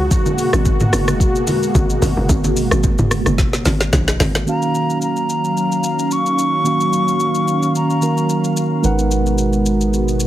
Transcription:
Already playing: F#4
0.11 B2 G#3 A#3, kick, low conga, shaker
0.26 high conga, shaker
0.38 open hi-hat, shaker
0.53 G#1, cross-stick, shaker
0.65 kick, low conga, shaker
0.80 mid tom, high conga, shaker
0.93 F#1, cross-stick, open hi-hat, shaker
1.08 cross-stick, high conga, shaker
1.20 kick, shaker
1.35 shaker
1.47 open hi-hat, high conga, shaker
1.63 shaker
1.75 G#1, kick, high conga, shaker
1.90 shaker
2.02 G#1, open hi-hat, high conga, low conga, shaker
2.17 F#1
2.29 G#1, kick, low conga, shaker
2.44 high conga, shaker
2.57 open hi-hat, shaker
2.71 G#1, cross-stick, shaker
2.83 kick, low conga, shaker
2.98 F#1, mid tom, high conga, shaker
3.11 cross-stick, open hi-hat, shaker
3.26 F#1, cross-stick, high conga, shaker
3.38 kick, snare, shaker
3.53 snare, shaker
3.65 G#1, snare, open hi-hat, high conga, shaker
3.81 snare, shaker
3.93 A#1, kick, snare, high conga, low conga, shaker
4.08 snare, shaker
4.20 G#1, snare, open hi-hat, high conga, low conga, shaker
4.35 snare
4.46 D#3 F#3 A#3 C#4 F#4 F5 A#5, shaker
4.62 shaker
4.75 shaker
4.90 shaker
5.02 A#5, shaker
5.16 shaker
5.29 shaker
5.44 shaker
5.57 shaker
5.72 shaker
5.84 shaker
5.99 shaker
6.11 C#6, shaker
6.26 shaker
6.39 shaker
6.64 D#3 A#3 C#4 F#4 F5, shaker
6.80 shaker
6.93 shaker
7.08 shaker
7.20 shaker
7.35 shaker
7.48 shaker
7.63 shaker
7.75 A#5, shaker
7.90 shaker
8.01 D#3 A#3 C#4 F#4 A#4, shaker
8.17 shaker
8.29 shaker
8.44 shaker
8.57 shaker
8.82 G#1 B2 G#3 B3 D#4 F#4 A#4 B4 F#5, shaker
8.99 shaker
9.11 shaker
9.26 shaker
9.38 shaker
9.53 shaker
9.66 shaker
9.81 shaker
9.93 shaker
10.08 shaker
10.20 shaker

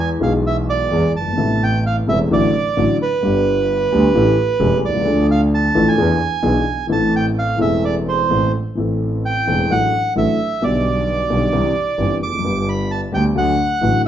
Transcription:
Already playing: E2 E3 G#3 B3 G#4
0.19 B1 B2 E3 G#3 B3 F5
0.23 G#4
0.47 E5
0.69 D5
0.91 E2 E3 G#3 B3 G#4
1.15 G1 A5
1.21 F#1
1.27 G1
1.32 G#1 C3
1.37 A1 A2 A3 B3 E4
1.63 G5
1.86 F5
2.07 E1 E2 C3 A3 B3 E4 E5
2.31 A1 A2 D3 F#3 A3 F#4 D5
2.76 A1 A2 D3 F#3 A3 F#4
3.02 B4
3.21 G1 G2 D3 G3 B3 G4
3.92 D2 D3 G3 B3 G4
4.14 A1 A2 E3 A3 C#4 G4
4.60 E1 E2 E3 A3 C#4 G4
4.83 C2 D5
4.89 B1
4.94 C2
5.00 C#2 F3
5.04 D2 D3 A3 D4 A4
5.31 F5
5.54 A5
5.74 A1 A2 F3 A3 D4 A4
5.88 G#5
5.97 E2 E3 B3 D4 G#4
6.42 B1 B2 E3 B3 D4 G#4
6.87 A1 A2 E3 A3 C4 A4
6.92 A5
7.16 G5
7.39 F5
7.57 E1 E2 E3 A3 C4
7.61 A4 E5
7.85 D5
8.08 C5
8.30 A1 A2 E3 A3 C4 A4
8.75 A1 A2 E3 A3 C4 A4
9.25 G5
9.47 E1 E2 E3 A3 C4 A4
9.70 A1 A2 F#3 A3 D4 A4 F#5
10.15 A1 A2 F#3 A3 D4 A4 E5
10.60 B1 B2 D3 G3 B3 G4 D5
11.30 B1 B2 D3 G3 B3 G4
11.53 C2 C3 E3 G3 C4 G4
11.98 G1 G2 E3 G3 C4 G4
12.22 F1 D6
12.27 E2
12.33 F2
12.39 F#2 D3
12.44 G1 G2 G3 B3 G4
12.69 B5
12.91 A5
13.12 D2 D3 G3 B3 G4 G5
13.35 D2 D3 F#3 A3 F#4 F#5
13.81 A1 A2 D3 F#3 A3 F#4

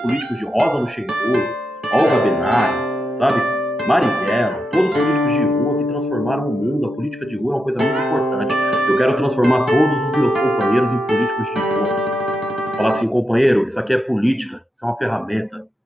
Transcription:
Already playing: G4 C5 D5 F5
0.09 G5
0.60 F5
1.09 D5
1.34 C5
1.83 D5
1.93 A5 C6
1.99 G5
2.04 C3 F5
2.08 C5 D5
2.43 A5 C6
2.51 F5 G5
2.58 C5 D5
3.29 D5
3.79 C5
4.02 D5
4.27 C5
4.57 A4
4.73 C5
4.92 D3 F5
5.00 D5
7.79 C3 A4
8.01 C5
8.50 D5
8.73 D5
9.44 C5
9.67 A4
10.13 G4
10.35 F4
10.61 G4
11.09 A4
11.56 G3 G4
11.63 G4
11.71 G4
11.76 G4
11.85 G4
11.90 G4
11.97 G4
12.06 G4
12.12 G4
12.20 G4
12.28 G4
12.33 G4
12.42 G4
12.50 G4
12.58 G4
12.67 G4
12.73 G4
12.80 G4
12.89 G4
12.95 G4

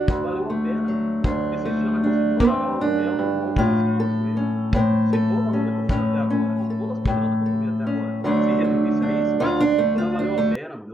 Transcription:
Already playing: D4 F#4
0.08 D2, kick
0.50 A3
0.88 F#3
1.24 D2 D4, kick
1.65 A3
2.03 D4
2.40 E2 C4, kick
2.81 F#2 D4
3.19 G2
3.56 A2 F4, kick
4.00 A4
4.37 C#4
4.73 A2 C5, kick
5.13 A4
5.53 C#4
5.89 A2 C#4, kick
6.30 C#4
6.70 A4
7.05 A2, kick
7.46 A4
7.87 C#4
8.24 D2 D3 F#3 A3 D4
8.64 A3
9.02 D4
9.40 D2 F4
9.60 D4
9.78 A3
9.98 F4
10.19 D4
10.38 A3

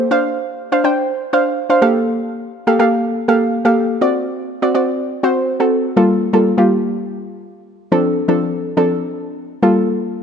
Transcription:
0.11 D4 C5 F5
0.72 D4 C5 F5
0.84 D4 C5 G5
1.33 D4 C5 F5
1.70 D4 C5 F5
1.82 A#3 G4 A4 F5
2.67 A#3 G4 A4 F5
2.79 A#3 G4 A4 F5
3.28 A#3 G4 A4 F5
3.65 A#3 G4 A4 F5
4.01 C4 F#4 D5
4.62 C4 F#4 D5
4.75 C4 F#4 D5
5.23 C4 F#4 C5
5.60 C4 F#4 A4
5.96 G3 A#3 F4 A4
6.33 G3 A#3 F4 A4
6.58 G3 A#3 F4 G4
7.92 F3 C4 D4 A4
8.28 F3 C4 D4 A4
8.77 F3 C4 D4 A4
9.62 G3 A#3 F4 A4

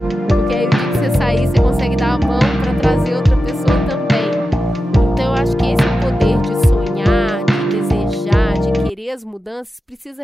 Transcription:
Already playing: D3 F3 G3 A#3 D4 F4 A#4
0.10 closed hi-hat
0.28 G3 D4 F4 D5, kick, closed hi-hat
0.52 closed hi-hat
0.72 snare, closed hi-hat
0.95 A#2, closed hi-hat
1.14 F1, closed hi-hat
1.37 closed hi-hat
1.55 C2 C3 D#3 F3 D4 D#4 A#4 D5, kick, closed hi-hat
1.79 closed hi-hat
1.98 closed hi-hat
2.22 C2, closed hi-hat
2.41 snare, closed hi-hat
2.64 closed hi-hat
2.82 G1 F3 D4 D#4 A#4, closed hi-hat
3.06 closed hi-hat
3.25 kick, closed hi-hat
3.48 closed hi-hat
3.66 C2 F3 D4 D#4 D5, kick, snare, closed hi-hat
3.91 closed hi-hat
4.10 snare, closed hi-hat
4.33 closed hi-hat
4.52 A#1, closed hi-hat
4.75 closed hi-hat
4.93 A#1 D3 G3 D4 F4 A#4, kick, closed hi-hat
5.17 closed hi-hat
5.37 closed hi-hat
5.59 A#1, closed hi-hat
5.79 snare, closed hi-hat
6.02 closed hi-hat
6.20 F1 G3 D4 F4 A#4, closed hi-hat
6.44 closed hi-hat
6.63 kick, closed hi-hat
6.86 closed hi-hat
7.04 G3 D4 F4 D5, kick, closed hi-hat
7.29 closed hi-hat
7.48 snare, closed hi-hat
7.71 closed hi-hat
7.90 A#1, closed hi-hat
8.13 closed hi-hat
8.31 C2 C3 D#3 F3 A#3 D4 D#4 A#4 D5, kick, closed hi-hat
8.55 closed hi-hat
8.75 closed hi-hat

